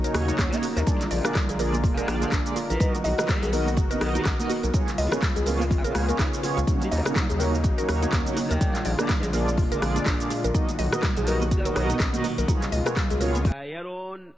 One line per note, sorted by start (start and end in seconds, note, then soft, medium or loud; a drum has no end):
0.00 0.83 C#3 medium
0.00 0.85 F#3 medium
0.00 0.85 D#4 medium
0.00 4.70 A#4 medium
0.04 0.49 A#3 medium
0.04 0.49 C#4 medium
0.04 0.49 D#4 medium
0.04 0.49 F#4 medium
0.04 0.13 A#4 loud
0.04 0.49 C#5 medium
0.04 closed hi-hat soft
0.04 shaker medium
0.14 0.31 D#2 loud
0.14 cross-stick loud
0.14 open hi-hat medium
0.14 shaker medium
0.28 0.38 D#4 medium
0.28 closed hi-hat soft
0.28 muted conga soft
0.28 high conga medium
0.28 shaker medium
0.38 0.48 D#2 medium
0.38 0.46 C#4 medium
0.38 kick loud
0.38 cross-stick medium
0.38 clap medium
0.38 closed hi-hat medium
0.38 shaker loud
0.52 0.65 A#3 medium
0.52 0.65 C#4 medium
0.52 0.65 D#4 medium
0.52 0.65 F#4 medium
0.52 0.65 C#5 loud
0.52 closed hi-hat soft
0.52 high conga loud
0.52 shaker medium
0.63 0.75 F#4 medium
0.63 open hi-hat loud
0.63 muted conga medium
0.63 shaker loud
0.77 0.83 D#2 medium
0.77 0.82 A#4 medium
0.77 closed hi-hat soft
0.77 shaker medium
0.87 2.79 D3 medium
0.87 2.78 G#3 medium
0.87 1.02 A#3 medium
0.87 0.99 D4 medium
0.87 1.02 D4 medium
0.87 2.79 F4 medium
0.87 1.02 F4 medium
0.87 1.02 G#4 medium
0.87 1.02 D5 medium
0.87 kick loud
0.87 closed hi-hat medium
0.87 low conga loud
0.87 shaker loud
1.01 clap soft
1.01 closed hi-hat soft
1.01 muted conga medium
1.01 shaker medium
1.11 1.20 A#1 loud
1.11 1.24 D5 medium
1.11 open hi-hat medium
1.11 shaker medium
1.24 1.37 A#3 medium
1.24 1.37 D4 medium
1.24 1.37 F4 medium
1.24 1.37 G#4 medium
1.24 1.34 A#4 medium
1.24 1.37 D5 loud
1.24 cross-stick loud
1.24 high conga medium
1.24 shaker loud
1.35 kick loud
1.35 cross-stick medium
1.35 clap loud
1.35 closed hi-hat medium
1.35 muted conga soft
1.35 low conga loud
1.35 shaker medium
1.49 1.85 A#1 loud
1.49 1.59 G#4 medium
1.49 closed hi-hat soft
1.49 shaker medium
1.59 1.75 A#3 medium
1.59 1.75 D4 medium
1.59 1.75 F4 medium
1.59 1.75 G#4 medium
1.59 1.73 A#4 medium
1.59 1.75 D5 medium
1.59 open hi-hat loud
1.59 high conga medium
1.59 shaker loud
1.73 muted conga medium
1.73 high conga loud
1.73 shaker medium
1.84 2.01 F1 medium
1.84 1.97 F4 medium
1.84 kick loud
1.84 open hi-hat medium
1.84 shaker medium
1.97 2.43 A#3 medium
1.97 2.43 D4 medium
1.97 2.43 F4 medium
1.97 2.43 G#4 medium
1.97 2.07 A#4 loud
1.97 2.43 D5 medium
1.97 closed hi-hat soft
1.97 shaker medium
2.08 2.25 A#1 loud
2.08 cross-stick loud
2.08 open hi-hat medium
2.08 high conga medium
2.08 shaker medium
2.22 2.31 D4 medium
2.22 closed hi-hat soft
2.22 muted conga soft
2.22 high conga loud
2.22 shaker medium
2.32 2.41 A#1 medium
2.32 2.39 D4 medium
2.32 kick loud
2.32 cross-stick medium
2.32 clap loud
2.32 closed hi-hat medium
2.32 shaker medium
2.46 2.58 A#3 medium
2.46 2.58 D4 medium
2.46 2.58 F4 medium
2.46 2.58 G#4 medium
2.46 2.58 D5 loud
2.46 closed hi-hat soft
2.46 shaker loud
2.56 2.69 F4 medium
2.56 open hi-hat loud
2.56 muted conga soft
2.56 shaker loud
2.70 2.77 A#1 medium
2.70 2.76 A#4 medium
2.70 closed hi-hat soft
2.70 shaker medium
2.80 4.72 D#3 medium
2.80 6.64 B3 medium
2.80 2.96 B3 medium
2.80 2.93 D#4 medium
2.80 2.96 D#4 medium
2.80 2.96 F#4 medium
2.80 4.72 F#4 medium
2.80 2.96 A#4 medium
2.80 2.96 D#5 medium
2.80 kick loud
2.80 closed hi-hat medium
2.80 low conga loud
2.80 shaker medium
2.95 closed hi-hat soft
2.95 muted conga medium
2.95 shaker medium
3.04 3.14 B1 loud
3.04 3.17 D#5 medium
3.04 open hi-hat medium
3.04 shaker medium
3.18 3.31 B3 medium
3.18 3.31 D#4 medium
3.18 3.31 F#4 medium
3.18 3.28 A#4 medium
3.18 3.31 A#4 medium
3.18 3.31 D#5 loud
3.18 cross-stick loud
3.18 high conga medium
3.18 shaker loud
3.28 kick loud
3.28 cross-stick medium
3.28 clap loud
3.28 closed hi-hat medium
3.28 muted conga soft
3.28 low conga loud
3.28 shaker medium
3.42 3.79 B1 loud
3.42 3.52 G#4 medium
3.42 closed hi-hat soft
3.42 shaker medium
3.53 3.68 B3 medium
3.53 3.68 D#4 medium
3.53 3.68 F#4 medium
3.53 3.66 A#4 medium
3.53 3.68 A#4 medium
3.53 3.68 D#5 medium
3.53 open hi-hat medium
3.53 high conga medium
3.53 shaker loud
3.66 muted conga medium
3.66 high conga loud
3.66 shaker medium
3.77 3.94 F#1 medium
3.77 3.90 F#4 medium
3.77 kick loud
3.77 closed hi-hat medium
3.77 shaker medium
3.91 4.36 B3 medium
3.91 4.36 D#4 medium
3.91 4.36 F#4 medium
3.91 4.00 A#4 loud
3.91 4.36 A#4 medium
3.91 4.36 D#5 medium
3.91 closed hi-hat soft
3.91 shaker medium
4.01 4.18 B1 medium
4.01 cross-stick loud
4.01 open hi-hat medium
4.01 shaker medium
4.15 4.25 D#4 medium
4.15 closed hi-hat soft
4.15 muted conga soft
4.15 high conga loud
4.15 shaker medium
4.25 4.35 B1 medium
4.25 4.33 C#4 medium
4.25 kick loud
4.25 cross-stick medium
4.25 clap loud
4.25 closed hi-hat medium
4.25 shaker medium
4.39 4.52 B3 medium
4.39 4.52 D#4 medium
4.39 4.52 F#4 medium
4.39 4.52 A#4 medium
4.39 4.52 D#5 loud
4.39 closed hi-hat soft
4.39 high conga loud
4.39 shaker loud
4.49 4.62 F#4 medium
4.49 open hi-hat medium
4.49 muted conga medium
4.49 shaker loud
4.63 4.70 B1 medium
4.63 4.69 A#4 medium
4.63 closed hi-hat soft
4.63 shaker medium
4.74 8.57 C#3 medium
4.74 6.66 G#3 medium
4.74 4.90 B3 medium
4.74 4.89 C#4 medium
4.74 4.86 D#4 medium
4.74 4.89 F4 medium
4.74 6.66 F4 medium
4.74 4.90 G#4 medium
4.74 4.89 C#5 medium
4.74 kick loud
4.74 closed hi-hat medium
4.74 low conga loud
4.74 shaker medium
4.87 clap soft
4.87 closed hi-hat soft
4.87 muted conga medium
4.87 shaker medium
4.98 5.07 C#2 loud
4.98 5.11 D#5 medium
4.98 open hi-hat medium
4.98 shaker medium
5.12 5.24 B3 medium
5.12 5.24 C#4 medium
5.12 5.24 F4 medium
5.12 5.24 G#4 medium
5.12 5.21 A#4 medium
5.12 5.24 C#5 loud
5.12 cross-stick loud
5.12 high conga medium
5.12 shaker loud
5.22 kick loud
5.22 cross-stick medium
5.22 clap loud
5.22 closed hi-hat medium
5.22 muted conga soft
5.22 low conga loud
5.22 shaker medium
5.36 5.72 C#2 loud
5.36 5.45 G#4 medium
5.36 closed hi-hat soft
5.36 shaker medium
5.46 5.62 B3 medium
5.46 5.62 C#4 medium
5.46 5.62 F4 medium
5.46 5.62 G#4 medium
5.46 5.60 A#4 medium
5.46 5.62 C#5 medium
5.46 open hi-hat medium
5.46 high conga medium
5.46 shaker loud
5.60 muted conga soft
5.60 high conga loud
5.60 shaker medium
5.71 5.88 G#1 loud
5.71 5.84 F4 medium
5.71 kick loud
5.71 open hi-hat medium
5.71 shaker medium
5.84 6.06 B3 medium
5.84 6.06 C#4 medium
5.84 6.06 F4 medium
5.84 6.06 G#4 medium
5.84 5.94 A#4 loud
5.84 6.06 C#5 medium
5.84 closed hi-hat soft
5.84 shaker medium
5.95 6.12 C#2 medium
5.95 cross-stick medium
5.95 open hi-hat medium
5.95 high conga medium
5.95 shaker medium
6.08 6.41 B3 medium
6.08 6.41 C#4 medium
6.08 6.41 F4 medium
6.08 6.41 G#4 medium
6.08 6.18 A#4 medium
6.08 6.41 C#5 medium
6.08 closed hi-hat soft
6.08 muted conga soft
6.08 high conga loud
6.08 shaker medium
6.19 6.28 C#2 medium
6.19 6.27 D#4 medium
6.19 kick loud
6.19 cross-stick medium
6.19 clap loud
6.19 closed hi-hat medium
6.19 shaker loud
6.33 closed hi-hat soft
6.33 shaker loud
6.43 6.59 B3 loud
6.43 6.59 C#4 medium
6.43 6.56 F4 medium
6.43 6.59 F4 medium
6.43 6.59 G#4 medium
6.43 6.59 C#5 loud
6.43 open hi-hat medium
6.43 muted conga medium
6.43 shaker loud
6.57 6.64 C#2 medium
6.57 6.66 F4 medium
6.57 closed hi-hat soft
6.57 shaker medium
6.67 8.59 F#3 medium
6.67 8.59 A#3 medium
6.67 6.83 A#3 medium
6.67 6.83 C#4 medium
6.67 6.80 D#4 medium
6.67 8.59 D#4 medium
6.67 6.83 D#4 medium
6.67 6.83 F#4 medium
6.67 6.83 C#5 medium
6.67 kick loud
6.67 closed hi-hat medium
6.67 low conga medium
6.67 shaker medium
6.80 closed hi-hat soft
6.80 muted conga medium
6.80 shaker medium
6.91 7.01 D#2 loud
6.91 7.04 D#5 medium
6.91 open hi-hat medium
6.91 shaker medium
7.05 7.18 A#3 medium
7.05 7.18 C#4 medium
7.05 7.18 D#4 medium
7.05 7.18 F#4 medium
7.05 7.15 A#4 medium
7.05 7.18 C#5 loud
7.05 cross-stick medium
7.05 high conga medium
7.05 shaker loud
7.15 kick loud
7.15 cross-stick medium
7.15 clap loud
7.15 closed hi-hat medium
7.15 muted conga soft
7.15 low conga loud
7.15 shaker medium
7.29 7.66 D#2 loud
7.29 7.39 G#4 medium
7.29 closed hi-hat soft
7.29 shaker medium
7.39 7.55 A#3 medium
7.39 7.55 C#4 medium
7.39 7.55 D#4 medium
7.39 7.55 F#4 medium
7.39 7.53 A#4 medium
7.39 7.55 C#5 medium
7.39 open hi-hat medium
7.39 high conga medium
7.39 shaker medium
7.54 muted conga soft
7.54 high conga loud
7.54 shaker medium
7.64 7.81 A#1 loud
7.64 7.77 F#4 medium
7.64 kick loud
7.64 closed hi-hat medium
7.64 shaker medium
7.78 8.23 A#3 medium
7.78 8.23 C#4 medium
7.78 8.23 D#4 medium
7.78 8.23 F#4 medium
7.78 7.87 A#4 loud
7.78 8.23 C#5 medium
7.78 closed hi-hat soft
7.78 shaker medium
7.89 8.06 D#2 loud
7.89 cross-stick medium
7.89 open hi-hat medium
7.89 shaker medium
8.02 8.12 D#4 medium
8.02 closed hi-hat soft
8.02 muted conga soft
8.02 high conga loud
8.02 shaker medium
8.12 8.22 D#2 medium
8.12 8.20 C#4 medium
8.12 kick loud
8.12 cross-stick medium
8.12 clap loud
8.12 closed hi-hat medium
8.12 shaker medium
8.26 8.39 A#3 medium
8.26 8.39 C#4 medium
8.26 8.39 D#4 medium
8.26 8.39 F#4 medium
8.26 8.39 C#5 loud
8.26 closed hi-hat soft
8.26 high conga loud
8.26 shaker medium
8.37 8.49 F#4 medium
8.37 open hi-hat medium
8.37 muted conga soft
8.37 shaker medium
8.51 8.57 D#2 medium
8.51 8.56 A#4 medium
8.51 closed hi-hat soft
8.51 shaker soft
8.61 12.44 A#2 medium
8.61 10.53 D3 medium
8.61 10.53 G#3 medium
8.61 8.76 A#3 medium
8.61 8.76 D4 medium
8.61 8.74 D4 medium
8.61 10.53 F4 medium
8.61 8.76 F4 medium
8.61 8.76 G#4 medium
8.61 8.76 D5 medium
8.61 kick loud
8.61 closed hi-hat medium
8.61 low conga loud
8.61 shaker medium
8.75 clap soft
8.75 closed hi-hat soft
8.75 muted conga medium
8.75 shaker soft
8.85 8.94 A#1 loud
8.85 8.98 D5 medium
8.85 open hi-hat medium
8.85 shaker soft
8.99 9.11 A#3 medium
8.99 9.11 D4 medium
8.99 9.11 F4 medium
8.99 9.11 G#4 medium
8.99 9.08 A#4 medium
8.99 9.11 D5 loud
8.99 cross-stick medium
8.99 high conga medium
8.99 shaker medium
9.09 kick loud
9.09 cross-stick medium
9.09 clap loud
9.09 closed hi-hat medium
9.09 muted conga soft
9.09 low conga loud
9.09 shaker medium
9.23 9.59 A#1 medium
9.23 9.32 G#4 medium
9.23 closed hi-hat soft
9.23 shaker soft
9.33 9.49 A#3 medium
9.33 9.49 D4 medium
9.33 9.49 F4 medium
9.33 9.49 G#4 medium
9.33 9.47 A#4 medium
9.33 9.49 D5 medium
9.33 open hi-hat medium
9.33 high conga medium
9.33 shaker medium
9.47 muted conga soft
9.47 high conga loud
9.47 shaker soft
9.57 9.75 F1 medium
9.57 9.71 F4 medium
9.57 kick loud
9.57 open hi-hat soft
9.57 shaker medium
9.72 10.17 A#3 medium
9.72 10.17 D4 medium
9.72 10.17 F4 medium
9.72 10.17 G#4 medium
9.72 9.81 A#4 loud
9.72 10.17 D5 medium
9.72 closed hi-hat soft
9.72 shaker medium
9.82 9.99 A#1 medium
9.82 cross-stick medium
9.82 open hi-hat medium
9.82 high conga medium
9.82 shaker soft
9.96 10.05 D4 medium
9.96 closed hi-hat soft
9.96 muted conga soft
9.96 high conga loud
9.96 shaker medium
10.06 10.15 A#1 medium
10.06 10.14 D4 medium
10.06 kick loud
10.06 cross-stick medium
10.06 clap loud
10.06 closed hi-hat medium
10.06 shaker medium
10.20 10.32 A#3 medium
10.20 10.32 D4 medium
10.20 10.32 F4 medium
10.20 10.32 G#4 medium
10.20 10.32 D5 loud
10.20 closed hi-hat soft
10.20 shaker medium
10.30 10.43 F4 medium
10.30 open hi-hat loud
10.30 muted conga medium
10.30 shaker medium
10.44 10.51 A#1 medium
10.44 10.50 A#4 medium
10.44 closed hi-hat soft
10.44 shaker soft
10.54 13.52 B2 medium
10.54 12.46 D#3 medium
10.54 10.70 B3 medium
10.54 10.67 D#4 medium
10.54 10.70 D#4 medium
10.54 10.70 F#4 medium
10.54 12.46 F#4 medium
10.54 10.70 A#4 medium
10.54 10.70 D#5 medium
10.54 kick loud
10.54 closed hi-hat medium
10.54 low conga medium
10.54 shaker medium
10.69 closed hi-hat soft
10.69 muted conga medium
10.69 shaker medium
10.79 10.88 B1 loud
10.79 10.91 D#5 medium
10.79 open hi-hat medium
10.79 shaker medium
10.92 11.05 B3 medium
10.92 11.05 D#4 medium
10.92 11.05 F#4 medium
10.92 11.05 A#4 medium
10.92 11.02 A#4 medium
10.92 11.05 D#5 loud
10.92 cross-stick loud
10.92 high conga medium
10.92 shaker loud
11.03 kick loud
11.03 cross-stick medium
11.03 clap loud
11.03 closed hi-hat medium
11.03 muted conga soft
11.03 low conga loud
11.03 shaker medium
11.17 11.53 B1 loud
11.17 11.26 G#4 medium
11.17 closed hi-hat soft
11.17 shaker medium
11.27 11.43 B3 medium
11.27 11.43 D#4 medium
11.27 11.43 F#4 medium
11.27 11.43 A#4 medium
11.27 11.41 A#4 medium
11.27 11.43 D#5 medium
11.27 open hi-hat loud
11.27 high conga medium
11.27 shaker medium
11.41 muted conga medium
11.41 high conga loud
11.41 shaker soft
11.51 11.68 F#1 medium
11.51 11.65 F#4 medium
11.51 kick loud
11.51 closed hi-hat medium
11.51 shaker soft
11.65 12.11 B3 medium
11.65 12.11 D#4 medium
11.65 12.11 F#4 medium
11.65 11.75 A#4 loud
11.65 12.11 A#4 medium
11.65 12.11 D#5 medium
11.65 closed hi-hat soft
11.65 shaker medium
11.76 11.93 B1 medium
11.76 cross-stick medium
11.76 open hi-hat loud
11.76 shaker soft
11.89 11.99 D#4 medium
11.89 closed hi-hat soft
11.89 muted conga soft
11.89 high conga medium
11.89 shaker medium
12.00 12.09 B1 medium
12.00 12.07 C#4 medium
12.00 kick loud
12.00 cross-stick medium
12.00 clap loud
12.00 closed hi-hat medium
12.00 shaker medium
12.13 12.26 B3 medium
12.13 12.26 D#4 medium
12.13 12.26 F#4 medium
12.13 12.26 A#4 medium
12.13 12.26 D#5 loud
12.13 closed hi-hat soft
12.13 high conga loud
12.13 shaker medium
12.24 12.37 F#4 medium
12.24 open hi-hat loud
12.24 muted conga medium
12.24 shaker medium
12.38 12.45 B1 medium
12.38 12.44 A#4 medium
12.38 closed hi-hat soft
12.38 shaker soft
12.48 13.52 C#3 medium
12.48 13.52 G#3 medium
12.48 12.64 B3 medium
12.48 12.64 C#4 medium
12.48 12.61 D#4 medium
12.48 13.52 F4 medium
12.48 12.64 F4 medium
12.48 12.64 G#4 medium
12.48 12.64 C#5 medium
12.48 kick loud
12.48 closed hi-hat medium
12.48 low conga loud
12.48 shaker medium
12.62 clap soft
12.62 closed hi-hat soft
12.62 muted conga medium
12.62 shaker medium
12.72 12.81 C#2 loud
12.72 12.85 D#5 medium
12.72 open hi-hat medium
12.72 shaker medium
12.86 12.99 B3 medium
12.86 12.99 C#4 medium
12.86 12.98 F4 medium
12.86 12.98 G#4 medium
12.86 12.95 A#4 medium
12.86 12.99 C#5 loud
12.86 cross-stick loud
12.86 closed hi-hat soft
12.86 high conga medium
12.86 shaker loud
12.96 kick loud
12.96 cross-stick medium
12.96 clap loud
12.96 closed hi-hat medium
12.96 muted conga soft
12.96 low conga loud
12.96 shaker medium
13.10 13.46 C#2 loud
13.10 13.20 G#4 medium
13.10 closed hi-hat soft
13.10 shaker medium
13.21 13.36 B3 medium
13.21 13.36 C#4 medium
13.21 13.36 F4 medium
13.21 13.36 G#4 medium
13.21 13.34 A#4 medium
13.21 13.36 C#5 loud
13.21 open hi-hat medium
13.21 high conga medium
13.21 shaker medium
13.35 closed hi-hat soft
13.35 muted conga medium
13.35 high conga loud
13.35 shaker soft
13.45 13.52 G#1 medium
13.45 13.52 F4 medium
13.45 kick loud
13.45 open hi-hat medium
13.45 shaker soft